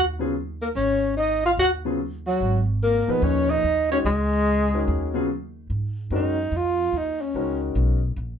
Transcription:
0.00 0.71 D#2 medium
0.19 0.32 C#3 medium
0.19 0.33 F#3 medium
0.19 0.33 B3 medium
0.19 0.33 F4 medium
0.19 0.33 G#4 medium
0.62 0.68 A#3 medium
0.62 0.68 A#4 medium
0.75 1.54 G#1 medium
0.75 1.14 C#4 medium
0.75 1.14 C#5 medium
1.17 1.42 D#4 medium
1.17 1.44 D#5 medium
1.46 1.51 F4 medium
1.46 1.52 F5 medium
1.57 2.36 D#2 medium
1.57 1.71 F#4 medium
1.57 1.72 F#5 medium
1.85 1.98 C#3 medium
1.85 1.98 F#3 medium
1.85 1.98 B3 medium
1.85 1.98 F4 medium
1.85 1.98 G#4 medium
2.27 2.65 F#3 medium
2.27 2.65 F#4 medium
2.40 3.04 G#1 medium
2.83 3.13 A#3 medium
2.83 3.11 A#4 medium
3.08 3.61 A#2 medium
3.08 3.61 F3 medium
3.08 3.26 B3 medium
3.08 3.61 D#4 medium
3.08 3.62 G#4 soft
3.08 3.62 B4 medium
3.08 3.25 B4 medium
3.08 muted upright bass stroke soft
3.22 3.61 D#2 medium
3.22 3.52 C#4 loud
3.22 3.51 C#5 medium
3.50 3.91 D#4 medium
3.50 3.91 D#5 medium
3.64 4.02 D#2 medium
3.90 4.04 D#3 medium
3.90 4.04 G#3 medium
3.90 4.04 C#4 medium
3.90 3.99 C#4 medium
3.90 4.04 F#4 medium
3.90 3.98 C#5 medium
3.90 4.05 C#5 medium
4.05 4.83 C#2 medium
4.05 5.25 G#3 loud
4.05 5.25 G#4 medium
4.73 5.11 D#3 medium
4.73 5.12 G#3 medium
4.73 5.12 C#4 medium
4.73 5.12 F#4 medium
4.73 5.12 A#4 medium
4.88 5.66 D#2 medium
5.14 5.27 C#3 medium
5.14 5.27 F#3 medium
5.14 5.27 B3 medium
5.14 5.28 F4 medium
5.14 5.28 G#4 medium
5.70 6.10 G#2 medium
6.10 6.51 F#2 medium
6.10 6.35 D#3 medium
6.10 6.35 G#3 medium
6.10 6.36 C#4 medium
6.10 6.36 F#4 medium
6.10 6.36 A#4 medium
6.15 6.58 D#4 medium
6.52 6.92 F2 medium
6.56 6.98 F4 medium
6.93 7.33 D#2 medium
6.97 7.23 D#4 medium
7.22 7.62 C#4 medium
7.34 7.74 C#2 medium
7.34 7.97 D#3 medium
7.34 7.97 G#3 medium
7.34 7.97 C#4 medium
7.34 7.98 F#4 medium
7.34 7.98 A#4 medium
7.75 8.15 B1 medium
8.16 8.39 A#1 medium

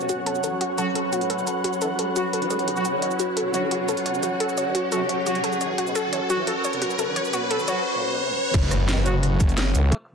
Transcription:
0.00 8.50 F#3 medium
0.00 8.50 C#4 medium
0.00 0.25 F#4 medium
0.00 7.85 F#4 medium
0.00 7.85 C#5 medium
0.00 7.85 F#5 medium
0.00 riser medium
0.00 cabasa soft
0.09 0.17 F#4 loud
0.09 closed hi-hat medium
0.09 cabasa medium
0.26 0.34 A4 loud
0.26 3.01 B4 medium
0.26 closed hi-hat medium
0.35 cabasa soft
0.44 0.51 A4 medium
0.44 closed hi-hat medium
0.44 cabasa medium
0.61 0.68 F#4 loud
0.61 closed hi-hat medium
0.78 0.88 F#3 medium
0.78 0.88 C#4 medium
0.78 0.88 F#4 loud
0.78 0.86 A4 loud
0.78 closed hi-hat medium
0.78 cabasa medium
0.95 1.03 A4 medium
0.95 closed hi-hat medium
1.13 1.20 F#4 loud
1.13 closed hi-hat medium
1.13 cabasa medium
1.21 closed hi-hat soft
1.30 1.37 A4 medium
1.30 closed hi-hat medium
1.39 cabasa soft
1.47 1.55 A4 medium
1.47 closed hi-hat medium
1.47 cabasa medium
1.64 1.72 F#4 loud
1.64 closed hi-hat medium
1.73 cabasa soft
1.82 1.89 A4 loud
1.82 closed hi-hat medium
1.82 cabasa medium
1.99 2.06 A4 medium
1.99 closed hi-hat medium
2.16 2.25 F#3 medium
2.16 2.25 C#4 medium
2.16 2.26 F#4 medium
2.16 2.24 F#4 medium
2.16 closed hi-hat medium
2.16 cabasa medium
2.33 2.41 A4 loud
2.33 closed hi-hat medium
2.42 closed hi-hat soft
2.51 2.62 A4 medium
2.51 closed hi-hat medium
2.51 cabasa medium
2.59 closed hi-hat soft
2.68 2.79 F#4 medium
2.68 closed hi-hat medium
2.76 2.86 F#3 medium
2.76 2.86 C#4 medium
2.76 2.86 F#4 loud
2.76 cabasa soft
2.85 2.90 F#5 medium
2.85 closed hi-hat medium
2.85 cabasa medium
3.02 5.77 F#4 medium
3.02 3.10 C#5 medium
3.02 closed hi-hat medium
3.11 cabasa soft
3.19 3.27 F#4 loud
3.19 closed hi-hat medium
3.19 cabasa medium
3.37 3.44 A4 loud
3.37 closed hi-hat medium
3.54 3.63 F#3 medium
3.54 3.63 C#4 medium
3.54 3.63 F#4 loud
3.54 3.62 C#5 medium
3.54 closed hi-hat medium
3.54 cabasa medium
3.71 3.79 F#4 loud
3.71 closed hi-hat medium
3.89 3.96 A4 loud
3.89 closed hi-hat medium
3.89 cabasa medium
3.97 closed hi-hat soft
4.06 4.13 C#5 medium
4.06 closed hi-hat medium
4.14 cabasa soft
4.23 4.30 F#4 loud
4.23 closed hi-hat medium
4.23 cabasa medium
4.40 4.48 A4 loud
4.40 closed hi-hat medium
4.49 cabasa soft
4.58 4.65 C#5 medium
4.58 closed hi-hat medium
4.58 cabasa medium
4.75 4.82 F#4 loud
4.75 closed hi-hat medium
4.92 5.01 F#3 medium
4.92 5.01 C#4 medium
4.92 5.01 F#4 medium
4.92 4.99 A4 loud
4.92 closed hi-hat medium
4.92 cabasa medium
5.09 5.17 C#5 medium
5.09 closed hi-hat medium
5.26 5.36 F#3 medium
5.26 5.36 C#4 medium
5.26 5.36 F#4 medium
5.26 5.34 F#4 loud
5.26 closed hi-hat medium
5.26 cabasa medium
5.35 closed hi-hat soft
5.44 5.51 A4 loud
5.44 closed hi-hat medium
5.52 cabasa soft
5.61 5.68 C#5 medium
5.61 closed hi-hat medium
5.61 cabasa medium
5.78 5.86 F#4 loud
5.78 8.53 B4 medium
5.78 closed hi-hat loud
5.87 cabasa soft
5.95 6.03 A4 loud
5.95 closed hi-hat medium
5.95 cabasa medium
6.13 6.20 C#5 medium
6.13 closed hi-hat loud
6.30 6.39 F#3 medium
6.30 6.39 C#4 medium
6.30 6.39 F#4 loud
6.30 6.37 F#4 loud
6.30 closed hi-hat medium
6.30 cabasa medium
6.47 6.55 A4 loud
6.47 closed hi-hat medium
6.64 6.72 C#5 medium
6.64 closed hi-hat medium
6.64 cabasa medium
6.73 closed hi-hat soft
6.82 6.89 F#4 medium
6.82 closed hi-hat medium
6.90 cabasa soft
6.99 7.06 A4 medium
6.99 closed hi-hat medium
6.99 cabasa medium
7.16 7.24 C#5 medium
7.16 closed hi-hat medium
7.25 cabasa soft
7.33 7.41 F#4 loud
7.33 closed hi-hat medium
7.33 cabasa medium
7.51 7.58 A4 loud
7.51 closed hi-hat loud
7.59 cabasa soft
7.68 7.77 F#3 medium
7.68 7.77 C#4 medium
7.68 7.77 F#4 medium
7.68 7.75 C#5 medium
7.68 closed hi-hat medium
7.68 cabasa medium
8.54 9.39 F#1 loud
8.54 9.95 F#3 medium
8.54 9.95 C#4 medium
8.54 9.95 F#4 medium
8.54 kick loud
8.54 closed hi-hat medium
8.54 crash loud
8.54 impact medium
8.71 cross-stick soft
8.71 closed hi-hat medium
8.71 cabasa medium
8.89 snare loud
8.89 closed hi-hat loud
9.06 9.15 F#3 medium
9.06 9.15 C#4 medium
9.06 9.15 F#4 loud
9.06 closed hi-hat medium
9.06 cabasa medium
9.23 cross-stick soft
9.23 closed hi-hat loud
9.40 9.73 F#1 loud
9.40 kick loud
9.40 closed hi-hat medium
9.40 cabasa medium
9.49 closed hi-hat soft
9.49 cabasa soft
9.58 snare loud
9.58 closed hi-hat medium
9.75 9.95 C#2 loud
9.75 closed hi-hat medium
9.75 cabasa medium

